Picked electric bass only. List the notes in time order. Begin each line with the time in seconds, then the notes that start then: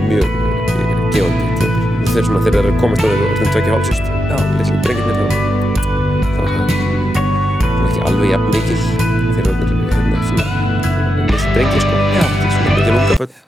Already playing: G1
0.21 A1
0.68 A1
1.14 A1
1.60 A1
2.06 A1
2.52 A1
3.00 G1
3.45 F#1
3.91 G1
4.38 G1
4.84 G1
5.29 G1
5.76 G1
6.22 G1
6.69 F#1
7.15 G1
7.60 A1
8.07 A1
8.54 A1
8.99 A1
9.45 A1
9.91 A1
10.38 G1
10.85 F#1
11.29 G1
11.76 G1
12.22 G1
12.68 G1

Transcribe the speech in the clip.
mjög eh, gefandi tímabil. Og þeir svona, þeir eru að komast núna eru orðin tvekja hálsóst litlu drengirnir þá þá er það svona ekki alveg jafn mikil þeir eru orðin hérna svona litlu drengir sko, Já. ekki svona mikil ungaböld